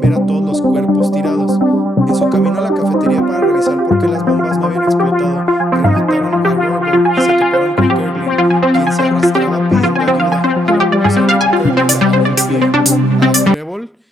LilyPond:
<<
  \new Staff \with { instrumentName = "Synth pluck" } { \time 4/4 \key f \dorian \tempo 4 = 124 c'16 c'16 r8. c'16 d''16 g16 c''16 d''16 g'16 r16 c'16 c'16 r8 | r16 c'16 d''16 g16 c''16 d''16 g'16 r16 c'16 c'16 c'16 r16 g'16 c''16 c'16 g'16 | r16 f'16 aes''16 c'16 f''16 aes''16 c''16 r16 f'16 g'16 r8. f'16 aes''16 c'16 | f''16 aes''16 c''16 r16 f'16 g'16 r8. f'16 aes''16 c'16 f''16 aes''16 c''16 r16 |
f'16 g'16 r8. f'16 aes''16 c'16 f''16 aes''16 c''16 r16 f'16 g'16 r8 | r16 f'16 aes''16 c'16 f''16 aes''16 c''16 r16 f'16 g'16 d''16 aes'16 c'16 f''16 aes''16 f'16 | r16 c'16 d''16 g16 c''16 d''16 g'16 r16 c'16 d'16 r8. c'16 d''16 g16 | }
  \new Staff \with { instrumentName = "Analog polysynth" } { \clef bass \time 4/4 \key f \dorian d'16 g16 g16 g16 d'16 g16 g16 d'16 g16 g16 d'16 g16 g16 d'16 g16 g16 | c'16 g16 c'16 g16 g16 g16 d'16 g16 ees'16 g16 f'4~ f'16 r16 | f'16 f16 f16 f16 f'16 f16 f16 f'16 f16 f16 f'16 f16 f16 f'16 f16 f16 | ees'16 f16 ees'16 f16 f16 f16 f'16 f16 f'16 f16 f'4~ f'16 r16 |
c'16 f16 f16 f16 c'16 f16 f16 c'16 f16 f16 c'16 f16 f16 c'16 f16 f16 | b16 f16 c'16 f16 f16 f16 c'16 f16 aes16 f16 g4~ g16 r16 | <c c'>16 c16 c16 c16 <c c'>16 c16 c16 <c c'>16 c16 c16 <c c'>16 c16 c16 <c c'>16 c16 c16 | }
  \new Staff \with { instrumentName = "Synth stab" } { \clef bass \time 4/4 \key f \dorian <c g d'>1 | <c g d'>16 r2. r8. | <aes, g f'>1 | <aes, g f'>16 r2. r8. |
<aes, g f'>1 | <aes, g f'>16 r2 r8 <aes, g f'>16 r4 | <c g d'>1 | }
  \new Staff \with { instrumentName = "Synth drone" } { \clef bass \time 4/4 \key f \dorian r1 | r1 | r1 | r1 |
r1 | r1 | <c g>1 | }
  \new DrumStaff \with { instrumentName = "Drums" } \drummode { \time 4/4 r4 r4 r4 r4 | r4 r4 r4 r4 | r4 r4 r4 r4 | r4 r4 r4 r4 |
r4 r4 r4 r4 | r4 r4 r4 r4 | r8 hho8 r8 hho8 r8 hho8 r8 hho8 | }
>>